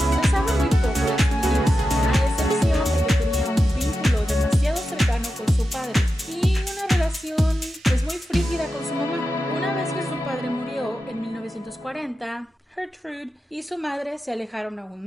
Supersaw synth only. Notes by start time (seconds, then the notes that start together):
0.00 C#3 B3 C#4 E4 G#4 E5
0.36 C#3 B3 C#4 E4 G#4 C#5
0.48 B3 C#4 E4 G#4 E5
0.95 C#3 A3 C#4 F#4 G#4 C#5
1.43 C#3 A3 C#4 F#4 G#4 B4
1.91 C#3 A3 C#4 F#4 G#4 D#5
2.03 C#3 A3 C#4 F#4 G#4 C#5
2.38 C#3 A3 C#4 F#4 G#4 C#5